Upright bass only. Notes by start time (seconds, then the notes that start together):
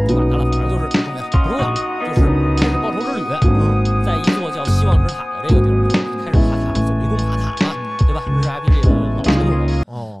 0.09 B1
1.59 A#1
2.17 C#2
3.42 G#1
4.67 F#1
5.50 G#1
6.34 A1
6.75 A1
8.26 C#2
8.84 A1
9.26 C#2